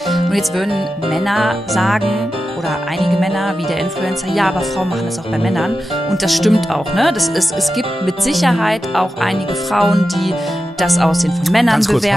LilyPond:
<<
  \new Staff \with { instrumentName = "Harpsichord" } { \time 12/8 \key bes \major \tempo 4. = 61 << { f''8 c'''16 bes''16 a''8 f''8 ees''16 g''16 f''8 bes''8 a''16 g''16 a''8 bes''4. | a''16 f''16 g''16 a''16 bes''16 a''16 g''4. f''8 g''8 a''8 bes''16 c'''16 bes''16 a''16 g''16 f''16 | e''4. a''8 g''8 e''8 f''8 g''8 a''8 f''8. g''16 a''16 bes''16 | } \\ { c'4. ees'8 d'8 c'8 d'8 ees'8 f'8 d'8. ees'16 f'16 g'16 | f'1~ f'8 f'4. | g'2. f'4. a'4. | } >> }
  \new Staff \with { instrumentName = "Harpsichord" } { \clef bass \time 12/8 \key bes \major f8 ees8 d8 c8 bes,8 a,8 bes,8 c8 d8 f8 ees8 d8 | c8 e16 d16 c8 bes,8 a,16 bes,16 c8 d8 e16 f16 e8 d8 e8 d8 | c8 g16 f16 e8 c8 bes,16 d16 c8 f8 e16 d16 e8 f4. | }
>>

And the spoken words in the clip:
Und jetzt würden Männer sagen, oder einige Männer, wie der Influencer, ja, aber Frauen machen das auch bei Männern. Und das stimmt auch, ne? Das ist, es gibt mit Sicherheit auch einige Frauen, die das Aussehen von Männern Ganz kurz, bewerten.